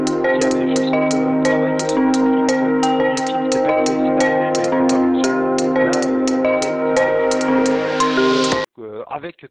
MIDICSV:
0, 0, Header, 1, 5, 480
1, 0, Start_track
1, 0, Tempo, 344828
1, 337, Time_signature, 4, 2, 24, 8
1, 12035, End_track
2, 0, Start_track
2, 0, Title_t, "Synth bell"
2, 0, Program_c, 0, 98
2, 0, Control_c, 0, 64, 127
2, 0, Note_on_c, 0, 60, 69
2, 0, Note_on_c, 0, 67, 69
2, 0, Note_on_c, 0, 72, 87
2, 0, Note_on_c, 0, 75, 73
2, 338, Note_off_c, 0, 72, 0
2, 338, Note_on_c, 0, 72, 76
2, 567, Note_off_c, 0, 72, 0
2, 1297, Note_off_c, 0, 75, 0
2, 1297, Note_on_c, 0, 75, 75
2, 1444, Note_off_c, 0, 75, 0
2, 2017, Note_on_c, 0, 72, 89
2, 2246, Note_off_c, 0, 72, 0
2, 2738, Note_off_c, 0, 60, 0
2, 2738, Note_on_c, 0, 60, 70
2, 2885, Note_off_c, 0, 60, 0
2, 3459, Note_on_c, 0, 72, 69
2, 3677, Note_off_c, 0, 72, 0
2, 3935, Note_on_c, 0, 79, 67
2, 4155, Note_off_c, 0, 79, 0
2, 4174, Note_on_c, 0, 72, 74
2, 4405, Note_off_c, 0, 72, 0
2, 5135, Note_on_c, 0, 75, 74
2, 5283, Note_off_c, 0, 75, 0
2, 5852, Note_on_c, 0, 72, 87
2, 6084, Note_off_c, 0, 72, 0
2, 6572, Note_on_c, 0, 60, 72
2, 6722, Note_off_c, 0, 60, 0
2, 7291, Note_off_c, 0, 67, 0
2, 7291, Note_on_c, 0, 67, 69
2, 7523, Note_off_c, 0, 67, 0
2, 8013, Note_on_c, 0, 72, 76
2, 8244, Note_off_c, 0, 72, 0
2, 8972, Note_on_c, 0, 75, 76
2, 9121, Note_off_c, 0, 75, 0
2, 9695, Note_on_c, 0, 72, 89
2, 9926, Note_off_c, 0, 72, 0
2, 10417, Note_on_c, 0, 60, 71
2, 10564, Note_off_c, 0, 60, 0
2, 11137, Note_on_c, 0, 84, 68
2, 11355, Note_off_c, 0, 84, 0
2, 11376, Note_on_c, 0, 67, 72
2, 11595, Note_off_c, 0, 67, 0
2, 11857, Note_on_c, 0, 72, 76
2, 11872, Control_c, 0, 64, 0
2, 12035, Note_off_c, 0, 72, 0
2, 12035, End_track
3, 0, Start_track
3, 0, Title_t, "Synth drone"
3, 0, Program_c, 1, 95
3, 0, Note_on_c, 1, 51, 80
3, 0, Note_on_c, 1, 60, 73
3, 0, Note_on_c, 1, 65, 88
3, 325, Note_off_c, 1, 65, 0
3, 342, Note_on_c, 1, 70, 86
3, 4168, Note_off_c, 1, 70, 0
3, 4172, Note_on_c, 1, 65, 86
3, 8002, Note_off_c, 1, 65, 0
3, 8017, Note_on_c, 1, 70, 88
3, 11800, Note_off_c, 1, 51, 0
3, 11801, Note_off_c, 1, 60, 0
3, 11845, Note_off_c, 1, 70, 0
3, 12035, End_track
4, 0, Start_track
4, 0, Title_t, "Riser"
4, 0, Program_c, 2, 103
4, 8015, Note_on_c, 2, 60, 71
4, 11856, Note_off_c, 2, 60, 0
4, 12035, End_track
5, 0, Start_track
5, 0, Title_t, "Drums"
5, 97, Note_on_c, 9, 42, 63
5, 236, Note_off_c, 9, 42, 0
5, 578, Note_on_c, 9, 42, 72
5, 711, Note_off_c, 9, 42, 0
5, 711, Note_on_c, 9, 42, 33
5, 851, Note_off_c, 9, 42, 0
5, 1058, Note_on_c, 9, 42, 63
5, 1197, Note_off_c, 9, 42, 0
5, 1542, Note_on_c, 9, 42, 75
5, 1682, Note_off_c, 9, 42, 0
5, 2018, Note_on_c, 9, 42, 60
5, 2157, Note_off_c, 9, 42, 0
5, 2497, Note_on_c, 9, 42, 70
5, 2630, Note_off_c, 9, 42, 0
5, 2630, Note_on_c, 9, 42, 33
5, 2770, Note_off_c, 9, 42, 0
5, 2977, Note_on_c, 9, 42, 60
5, 3116, Note_off_c, 9, 42, 0
5, 3461, Note_on_c, 9, 42, 72
5, 3601, Note_off_c, 9, 42, 0
5, 3941, Note_on_c, 9, 42, 60
5, 4080, Note_off_c, 9, 42, 0
5, 4416, Note_on_c, 9, 42, 69
5, 4546, Note_off_c, 9, 42, 0
5, 4546, Note_on_c, 9, 42, 31
5, 4686, Note_off_c, 9, 42, 0
5, 4897, Note_on_c, 9, 42, 58
5, 5036, Note_off_c, 9, 42, 0
5, 5376, Note_on_c, 9, 42, 69
5, 5515, Note_off_c, 9, 42, 0
5, 5853, Note_on_c, 9, 42, 58
5, 5992, Note_off_c, 9, 42, 0
5, 6331, Note_on_c, 9, 42, 71
5, 6461, Note_off_c, 9, 42, 0
5, 6461, Note_on_c, 9, 42, 31
5, 6600, Note_off_c, 9, 42, 0
5, 6811, Note_on_c, 9, 42, 59
5, 6951, Note_off_c, 9, 42, 0
5, 7293, Note_on_c, 9, 42, 69
5, 7432, Note_off_c, 9, 42, 0
5, 7774, Note_on_c, 9, 42, 57
5, 7913, Note_off_c, 9, 42, 0
5, 8257, Note_on_c, 9, 42, 72
5, 8386, Note_off_c, 9, 42, 0
5, 8386, Note_on_c, 9, 42, 33
5, 8525, Note_off_c, 9, 42, 0
5, 8735, Note_on_c, 9, 42, 60
5, 8874, Note_off_c, 9, 42, 0
5, 9218, Note_on_c, 9, 42, 73
5, 9357, Note_off_c, 9, 42, 0
5, 9696, Note_on_c, 9, 42, 57
5, 9835, Note_off_c, 9, 42, 0
5, 10181, Note_on_c, 9, 42, 75
5, 10314, Note_off_c, 9, 42, 0
5, 10314, Note_on_c, 9, 42, 35
5, 10453, Note_off_c, 9, 42, 0
5, 10659, Note_on_c, 9, 42, 64
5, 10798, Note_off_c, 9, 42, 0
5, 11139, Note_on_c, 9, 42, 73
5, 11278, Note_off_c, 9, 42, 0
5, 11748, Note_on_c, 9, 42, 62
5, 11856, Note_off_c, 9, 42, 0
5, 11856, Note_on_c, 9, 42, 76
5, 11858, Note_on_c, 9, 36, 109
5, 11996, Note_off_c, 9, 42, 0
5, 11997, Note_off_c, 9, 36, 0
5, 12035, End_track
0, 0, End_of_file